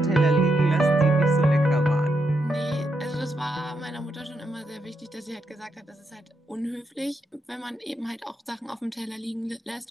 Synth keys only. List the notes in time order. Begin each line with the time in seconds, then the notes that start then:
Already playing: E3 G3 B3
0.16 D3
0.37 F#3
0.59 D3
0.80 B3
1.01 D3
1.44 D3
1.86 D3
2.08 F#3
2.28 D3
2.50 B3
2.71 D3
3.13 D3
3.56 E3
3.77 G3
3.99 E3
4.20 B3
4.41 E3
4.84 E3
5.27 E3
5.47 G3
5.69 E3
5.90 B3
6.11 E3
6.54 E3